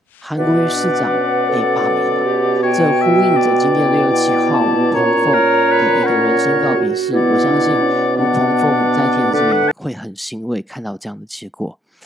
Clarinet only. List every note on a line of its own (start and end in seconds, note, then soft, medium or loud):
0.36 1.51 B4 medium
1.49 2.27 A4 medium
2.25 2.64 G4 medium
2.62 3.75 F#4 medium
3.74 4.95 E4 medium
4.96 6.06 C#5 medium
6.05 6.78 A#4 medium
6.76 7.12 F#4 medium
7.12 7.90 E4 medium
8.17 9.35 D4 medium
9.33 9.71 B4 medium